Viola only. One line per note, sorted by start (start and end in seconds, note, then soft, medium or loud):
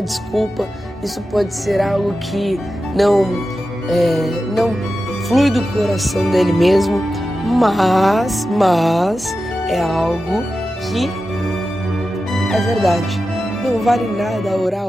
0.08 0.16 A3 medium
0.33 0.41 A3 medium
0.58 0.66 A3 medium
0.83 0.91 A3 medium
1.07 1.15 A3 medium
1.32 1.40 A3 medium
1.57 1.65 C#4 medium
1.82 1.90 C#4 medium
2.07 2.15 C#4 medium
2.32 2.40 C#4 medium
2.57 2.65 D4 medium
2.82 2.90 D4 medium
3.07 3.15 D4 medium
3.32 3.40 D4 medium
3.56 3.64 D4 medium
3.82 3.90 D4 medium
4.06 4.14 D4 medium
4.32 4.40 D4 medium
4.57 4.65 E4 medium
4.82 4.90 E4 medium
5.06 5.14 E4 medium
5.32 5.40 E4 medium
5.58 5.66 C#4 medium
5.83 5.91 C#4 medium
6.08 6.56 D4 medium
6.60 7.13 D4 medium
7.12 7.66 E4 medium
7.65 8.18 D4 medium
8.19 8.71 D4 medium
8.73 8.81 C#4 medium
9.25 9.39 A4 medium
9.38 9.52 F#4 medium
9.51 9.65 A4 medium
9.63 9.75 F#4 medium
9.76 9.90 A4 medium
9.89 10.03 F#4 medium
10.01 10.15 A4 medium
10.13 10.26 F#4 medium
10.27 10.41 A4 medium
10.39 10.53 F#4 medium
10.52 10.66 A4 medium
10.65 10.77 F#4 medium
10.77 10.91 F#4 medium
10.90 11.04 D4 medium
11.03 11.16 F#4 medium
11.15 11.26 D4 medium
11.27 11.41 F#4 medium
11.40 11.54 D4 medium
11.52 11.66 F#4 medium
11.64 11.77 D4 medium
11.78 11.91 F#4 medium
11.90 12.03 D4 medium
12.02 12.16 F#4 medium
12.14 12.26 D4 medium
12.27 12.41 B3 medium
12.40 12.53 D4 medium
12.52 12.66 B3 medium
12.64 12.77 D4 medium
12.77 12.90 B3 medium
12.89 13.03 D4 medium
13.02 13.16 B3 medium
13.14 13.27 D4 medium
13.27 13.42 E4 medium
13.40 13.54 D4 medium
13.53 13.67 E4 medium
13.66 13.78 D4 medium
13.79 13.93 C#4 medium
13.91 14.05 E4 medium
14.04 14.18 C#4 medium
14.17 14.29 E4 medium
14.30 14.54 E4 medium
14.55 14.63 C#4 medium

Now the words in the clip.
desculpa, isso pode ser algo que não, é, não flui do coração dele mesmo, mas, mas é algo que é verdade. Não vale nada orar,